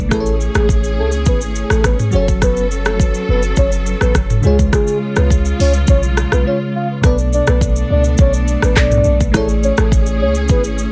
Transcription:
Already playing: string section A3, fm electric piano D5
0.09 808-style bass A1, fm electric piano A3 E4 G#4, string section C#4 G#4, soft synth lead A4, kick, cross-stick, shaker
0.14 fm electric piano B4
0.20 fm electric piano C#5
0.26 shaker
0.41 shaker
0.55 808-style bass A1, soft synth lead G#4, cross-stick, shaker
0.69 kick, shaker
0.84 shaker
0.98 808-style bass C#2, soft synth lead A4
1.12 shaker
1.25 808-style bass G#1, soft synth lead B4, kick, shaker
1.41 shaker
1.55 shaker
1.70 808-style bass A1, soft synth lead A4, cross-stick, shaker
1.84 soft synth lead B4, kick, cross-stick, shaker
1.99 mid tom, shaker
2.11 808-style bass F#1, fm electric piano F#3 F#4 G#4, string section F#3 A4, soft synth lead C#5, shaker
2.16 fm electric piano C#5
2.21 fm electric piano A4
2.28 kick, shaker
2.42 soft synth lead B4, kick, cross-stick, shaker
2.57 shaker
2.71 shaker
2.85 soft synth lead A4, cross-stick, shaker
3.00 kick, shaker
3.14 shaker
3.29 808-style bass F#1, soft synth lead B4
3.43 shaker
3.56 808-style bass F#1, soft synth lead C#5, kick, shaker
3.72 shaker
3.86 shaker
4.01 808-style bass A1, soft synth lead B4, cross-stick, shaker
4.15 808-style bass F#1, kick, cross-stick, shaker
4.30 mid tom, shaker
4.42 808-style bass C#2, fm electric piano C#3 G#3 F4, string section C#3 G#3 F4, soft synth lead G#4, shaker
4.47 fm electric piano C#5
4.59 kick, shaker
4.73 soft synth lead G#4, kick, cross-stick, shaker
4.87 shaker
5.16 808-style bass C#2, soft synth lead B4, cross-stick, shaker
5.30 kick, shaker
5.45 shaker
5.60 808-style bass C#2, soft synth lead C#5, open hi-hat
5.73 shaker
5.87 808-style bass B1, soft synth lead C#5, kick, shaker
6.03 shaker
6.17 cross-stick, shaker
6.32 808-style bass B1, soft synth lead B4, cross-stick, shaker
6.45 fm electric piano C#3 G#3 F4 C#5, soft synth lead C#5
6.76 soft synth lead F5
7.01 808-style bass B1, fm electric piano B2 B3 A4, string section A3 B3 D4, soft synth lead B4, kick, cross-stick, shaker
7.06 fm electric piano D5
7.18 shaker
7.33 soft synth lead D5, shaker
7.47 808-style bass B1, soft synth lead B4, cross-stick, shaker
7.61 kick, shaker
7.76 shaker
7.90 808-style bass C#2, soft synth lead D5
8.04 shaker
8.18 808-style bass B1, soft synth lead C#5, kick, shaker
8.33 shaker
8.48 shaker
8.62 808-style bass A1, soft synth lead B4, cross-stick, shaker
8.75 808-style bass B1, fm electric piano B2 B3 A4 D5, soft synth lead D5, kick, cross-stick, clap, shaker
8.91 mid tom, shaker
9.04 808-style bass B1, shaker
9.20 kick, shaker
9.32 808-style bass A1, fm electric piano A3 E4 G#4, string section C#4 G#4, soft synth lead A4, kick, cross-stick, shaker
9.37 fm electric piano C#5
9.49 shaker
9.63 soft synth lead C#5, shaker
9.77 808-style bass A1, soft synth lead A4, cross-stick, shaker
9.92 kick, shaker
10.06 shaker
10.21 808-style bass C#2, soft synth lead C#5
10.35 shaker
10.48 808-style bass G#1, soft synth lead B4, kick, shaker
10.64 shaker
10.78 shaker

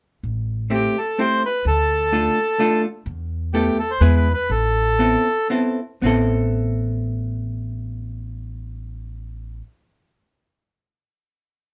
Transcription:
0.23 upright bass A1
0.70 hollow-body jazz guitar A3 C4 E4 G4, bandoneon G4
0.98 bandoneon A4
1.18 hollow-body jazz guitar A3 C4 E4 G4, bandoneon C5
1.46 bandoneon B4
1.65 upright bass D2, bandoneon A4
2.12 hollow-body jazz guitar A3 D4 F4 A4
2.59 hollow-body jazz guitar A3 D4 F4 A4
3.06 upright bass E2
3.54 hollow-body jazz guitar A3 B3 E4 A4, bandoneon G4
3.80 bandoneon A4
3.91 bandoneon C5
4.00 upright bass E2, hollow-body jazz guitar G#3 B3 E4 G#4, bandoneon B4
4.16 bandoneon B4
4.34 bandoneon B4
4.50 upright bass A1, bandoneon A4
4.99 hollow-body jazz guitar B3 C4 E4 A4
5.50 hollow-body jazz guitar B3 C4 E4 A4
6.02 upright bass A1, hollow-body jazz guitar B3 C4 E4
6.06 hollow-body jazz guitar A4

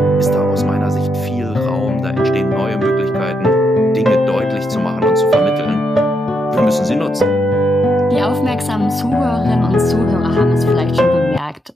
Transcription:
Already playing: nylon-string guitar G2 D3, ambient pad G2 D3 B3, felt piano B4
0.26 nylon-string guitar G3
0.58 nylon-string guitar B3
1.55 nylon-string guitar C3
1.88 nylon-string guitar G3
2.17 nylon-string guitar E4, felt piano G4
2.51 nylon-string guitar G3
2.81 nylon-string guitar E4, felt piano G4
3.14 nylon-string guitar G3
3.45 nylon-string guitar C3, felt piano A4
3.76 nylon-string guitar A3
4.06 nylon-string guitar C4, felt piano C5
4.40 nylon-string guitar E4
4.72 nylon-string guitar A3
5.02 nylon-string guitar C4, felt piano A4
5.33 nylon-string guitar D3, felt piano D5
5.65 nylon-string guitar A3
5.96 nylon-string guitar D4, felt piano D5
6.28 nylon-string guitar F#4
6.57 nylon-string guitar A3, felt piano C5
6.89 nylon-string guitar D4
7.20 nylon-string guitar G2, felt piano B4
7.51 nylon-string guitar D3
7.83 nylon-string guitar B3
8.14 nylon-string guitar D4
8.47 nylon-string guitar D3
8.80 nylon-string guitar B3
9.12 nylon-string guitar E2, ambient pad E2 B2 G#3
9.44 nylon-string guitar B2
9.74 nylon-string guitar E3, felt piano G#4
10.08 nylon-string guitar G#3
10.36 nylon-string guitar B2, felt piano G#4
10.67 nylon-string guitar E3, felt piano G#4
10.98 ambient pad C3, felt piano C5
11.02 ambient pad F2 A3, nylon-string guitar F2
11.34 nylon-string guitar C3

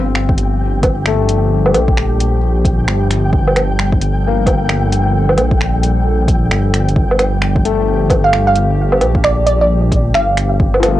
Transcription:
Already playing: detuned saw bass G1, ambient pad F3 G3 G4, felt piano C4, synth texture G5
0.15 finger snap
0.29 kick
0.38 closed hi-hat
0.83 kick, closed hi-hat, low woodblock
1.06 felt piano A3, finger snap
1.29 closed hi-hat
1.66 low woodblock
1.74 detuned saw bass A#1, closed hi-hat, low woodblock
1.88 kick
1.97 finger snap
2.20 closed hi-hat
2.65 kick, closed hi-hat
2.88 detuned saw bass G1, finger snap
3.11 finger snap, closed hi-hat
3.33 detuned saw bass G1, ambient pad A4, kick
3.48 low woodblock
3.56 finger snap, closed hi-hat, low woodblock
3.79 finger snap
3.92 kick
4.01 closed hi-hat
4.27 felt piano A#3
4.46 kick, closed hi-hat, low woodblock
4.69 finger snap
4.92 closed hi-hat
5.29 low woodblock
5.36 detuned saw bass A#1, closed hi-hat, low woodblock
5.51 kick
5.61 finger snap
5.83 closed hi-hat
6.28 kick, closed hi-hat
6.51 detuned saw bass G1, finger snap
6.74 finger snap, closed hi-hat
6.88 closed hi-hat
6.96 detuned saw bass G1, ambient pad G4, kick
7.11 low woodblock
7.19 finger snap, closed hi-hat, low woodblock
7.42 finger snap
7.56 kick
7.65 felt piano A3, closed hi-hat
8.10 kick, closed hi-hat, low woodblock
8.24 synth pluck F5
8.33 finger snap
8.47 synth pluck F5
8.56 closed hi-hat
8.92 low woodblock
9.01 detuned saw bass A#1, closed hi-hat, low woodblock
9.15 kick
9.24 synth pluck D5, finger snap
9.46 synth pluck D5, closed hi-hat
9.61 synth pluck D5
9.92 kick, closed hi-hat
10.14 detuned saw bass G1, synth pluck F5, finger snap
10.37 finger snap, closed hi-hat
10.60 detuned saw bass G1, ambient pad D4, kick
10.74 low woodblock
10.80 felt piano F3, finger snap, closed hi-hat, low woodblock
10.85 felt piano A3
10.90 felt piano A#3

